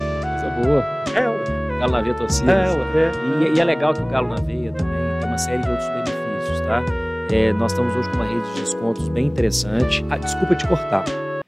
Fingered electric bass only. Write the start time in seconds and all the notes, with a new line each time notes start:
Already playing: D2
0.64 muted fingered electric bass stroke
1.06 muted fingered electric bass stroke
1.48 D2
2.31 C#2
3.14 muted fingered electric bass stroke
3.98 A#1
4.38 D#2
4.81 E2
5.64 muted fingered electric bass stroke
6.07 muted fingered electric bass stroke
6.48 E2
7.31 F#2
8.14 muted fingered electric bass stroke
8.99 D#2
9.39 B1
9.81 D2
10.64 muted fingered electric bass stroke
11.07 muted fingered electric bass stroke